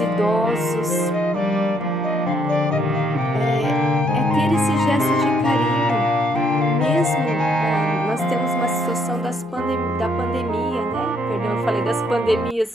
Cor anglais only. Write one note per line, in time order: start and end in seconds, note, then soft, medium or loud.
0.00 0.42 F4 medium
0.42 1.36 F4 medium
1.34 1.79 D4 medium
1.80 2.73 D4 medium
2.71 3.17 G4 medium
3.17 3.64 G4 medium
3.63 4.08 A#4 medium
4.09 4.55 D#4 medium
4.54 5.27 C4 medium
5.44 5.88 D4 medium
5.90 6.37 D4 medium
6.35 6.82 F4 medium
6.80 7.26 D#4 medium
7.26 7.74 D#4 medium
7.73 8.19 D4 medium
8.18 9.34 C4 medium
9.56 9.99 C4 medium
10.02 10.47 F4 medium
10.48 10.70 D#4 medium
10.71 10.93 C4 medium
10.94 11.16 D4 loud
11.17 11.39 C4 medium
11.39 11.62 A#3 medium
11.63 11.85 C4 medium
11.86 12.07 D4 medium
12.08 12.32 A#3 medium
12.31 12.51 C4 medium